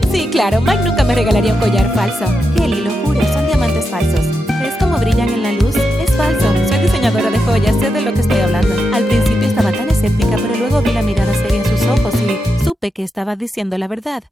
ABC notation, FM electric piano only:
X:1
M:4/4
L:1/8
Q:1/4=94
K:Bbmix
V:1 name="FM electric piano"
[A,CEF_G=G]4 [A,_C_D=DFB]4 | [G,B,EFB]6- [G,B,EFB] [G,DEFG] | [A,B,_DFB]4 [G,^C=E^FB=B]4 | [A,CEGB]8 |
[A,CDFB]4- [A,CDFB] [A,CDFB]3 |]